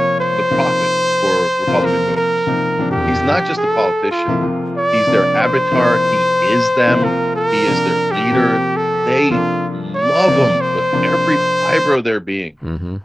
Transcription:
Already playing: C3 F3 A#3 F4 C#5
0.20 C5
0.51 C3 F3 A#3 D#4
1.67 C3 F3 A#3 F4
1.81 C3 F3 A#3 C4
1.85 A#4
2.16 A#4
2.46 C3 F3 A#3 D#4
2.79 C3 F3 A#3 D4
2.91 G4
3.57 A4
4.11 F4
4.28 C3 F3 A#3 E4
4.41 C3 F3 A#3 F4
4.77 D5
5.07 C3 F3 A#3 D4
5.41 C5
5.71 C3 F3 A#3 E4
6.87 C3 F3 A#3 E4
7.02 C3 F3 A#3 F4 A#4
7.36 A#4
7.67 C3 F3 A#3 D4
8.11 G4
8.32 C3 F3 A#3 C4
8.76 A4
9.30 C3 F3 A#3 D4 F4
9.95 D5
10.27 C3 F3 A#3 C4
10.61 C5
10.92 C3 F3 A#3 D4

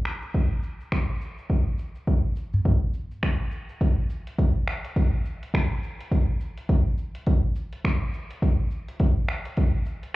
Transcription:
0.05 finger snap, shaker
0.22 shaker
0.34 kick, shaker
0.63 shaker
0.80 shaker
0.92 finger snap, kick, shaker
1.21 shaker
1.38 shaker
1.50 kick, shaker
1.78 shaker
1.95 shaker
2.07 kick, shaker
2.36 shaker
2.53 udu, shaker
2.65 kick, shaker
2.94 shaker
3.11 shaker
3.23 finger snap, kick, shaker
3.52 shaker
3.69 shaker
3.81 kick, closed hi-hat, shaker
4.10 shaker
4.27 closed hi-hat, shaker
4.39 kick, closed hi-hat, shaker
4.68 finger snap, shaker
4.85 closed hi-hat, shaker
4.96 kick, closed hi-hat, shaker
5.25 shaker
5.43 closed hi-hat, shaker
5.54 finger snap, kick, closed hi-hat, shaker
5.83 shaker
6.01 closed hi-hat, shaker
6.12 kick, closed hi-hat, shaker
6.41 shaker
6.58 closed hi-hat, shaker
6.69 kick, closed hi-hat, shaker
6.98 shaker
7.15 closed hi-hat, shaker
7.27 kick, closed hi-hat, shaker
7.55 shaker
7.73 closed hi-hat, shaker
7.85 finger snap, kick, closed hi-hat, shaker
8.14 shaker
8.31 closed hi-hat, shaker
8.42 kick, closed hi-hat, shaker
8.71 shaker
8.88 closed hi-hat, shaker
9.00 kick, closed hi-hat, shaker
9.29 finger snap, shaker
9.45 closed hi-hat, shaker
9.57 kick, closed hi-hat, shaker
9.86 shaker
10.03 closed hi-hat, shaker

